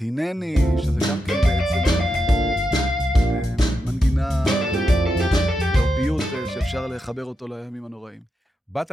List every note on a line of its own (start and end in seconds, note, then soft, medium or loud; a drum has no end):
0.54 0.74 D2 medium
0.54 0.80 C4 medium
0.54 0.80 E4 medium
0.54 0.80 F4 medium
0.54 0.81 A4 medium
0.54 kick medium
0.54 closed hi-hat medium
0.83 0.93 D2 medium
0.83 closed hi-hat medium
0.97 1.16 G2 medium
0.97 snare loud
0.97 closed hi-hat medium
1.27 1.37 G2 medium
1.27 1.43 D5 medium
1.27 closed hi-hat medium
1.43 1.61 F2 medium
1.43 1.58 F5 medium
1.43 kick loud
1.43 closed hi-hat medium
1.60 1.72 D5 medium
1.70 1.80 F2 medium
1.70 1.84 F5 medium
1.70 closed hi-hat medium
1.85 2.04 F2 medium
1.85 1.99 D5 medium
1.85 kick medium
1.85 snare loud
1.85 closed hi-hat medium
2.01 2.14 F5 medium
2.12 2.22 F1 medium
2.12 3.40 F5 medium
2.12 closed hi-hat medium
2.27 2.47 G1 medium
2.27 2.53 A#3 medium
2.27 2.53 D4 medium
2.27 2.53 F4 soft
2.27 2.54 A4 medium
2.27 kick loud
2.27 closed hi-hat medium
2.56 2.66 G1 medium
2.56 closed hi-hat medium
2.71 2.89 C2 medium
2.71 snare loud
2.71 closed hi-hat medium
2.99 3.09 C2 medium
2.99 closed hi-hat medium
3.15 3.34 A#1 loud
3.15 3.40 A#3 medium
3.15 3.40 D4 medium
3.15 3.40 F4 medium
3.15 3.40 G4 medium
3.15 kick loud
3.15 snare soft
3.15 closed hi-hat medium
3.42 3.52 A#1 medium
3.42 closed hi-hat medium
3.58 3.77 A#1 medium
3.58 kick medium
3.58 snare medium
3.58 closed hi-hat medium
3.85 3.95 A#1 medium
3.85 closed hi-hat medium
4.01 4.20 D2 medium
4.01 kick loud
4.01 closed hi-hat medium
4.29 4.39 D2 medium
4.29 closed hi-hat medium
4.44 4.62 G2 medium
4.44 snare loud
4.44 closed hi-hat medium
4.48 4.60 D5 loud
4.61 4.74 A4 medium
4.72 4.82 G2 medium
4.72 5.27 C4 medium
4.72 5.27 E4 medium
4.72 5.28 F4 medium
4.72 4.87 G4 medium
4.72 5.28 A4 medium
4.72 closed hi-hat medium
4.88 5.06 F2 medium
4.88 5.02 D5 medium
4.88 kick loud
4.88 closed hi-hat medium
5.06 5.18 A4 medium
5.15 5.25 F2 medium
5.15 snare soft
5.15 closed hi-hat medium
5.21 5.32 G4 medium
5.31 5.49 F2 medium
5.31 5.46 D5 medium
5.31 kick medium
5.31 snare loud
5.31 closed hi-hat medium
5.48 5.61 A4 medium
5.58 5.68 F2 medium
5.58 5.74 G4 medium
5.58 closed hi-hat medium
5.74 5.92 D2 medium
5.74 6.02 C5 loud
5.74 kick loud
5.74 snare soft
5.74 closed hi-hat medium
6.01 6.11 D2 medium
6.01 closed hi-hat medium
6.17 6.35 G2 medium
6.17 snare loud
6.17 closed hi-hat medium
6.21 6.33 A4 medium
6.35 6.47 C5 medium
6.45 6.55 G2 medium
6.45 closed hi-hat medium
6.49 6.63 D5 medium
6.60 6.79 F2 medium
6.60 7.17 F5 medium
6.60 kick loud
6.60 closed hi-hat medium
6.88 6.98 F2 medium
6.88 snare soft
6.88 closed hi-hat medium
7.03 7.22 F2 medium
7.03 7.28 C4 medium
7.03 7.29 E4 soft
7.03 7.29 F4 soft
7.03 7.29 A4 medium
7.03 kick medium
7.03 snare medium
7.20 7.47 D5 medium
7.20 snare medium
7.32 7.41 F2 medium
7.32 snare medium